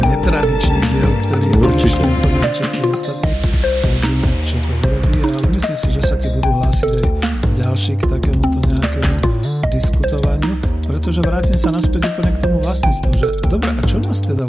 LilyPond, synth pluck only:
\new Staff \with { instrumentName = "Synth pluck" } { \time 4/4 \key c \dorian \tempo 4 = 150 g''4 a'4 bes2 | f'4 c'4 d''4 f'4 | ees''4 c''4 ees'2 | c''4 ees'4 ees''4 c''4 |
g''4 a'4 bes2 | f'4 c'4 d''4 f'4 | ees''4 c''4 ees'2 | c''4 ees'4 ees''4 c''4 |
g''4 a'4 bes2 | }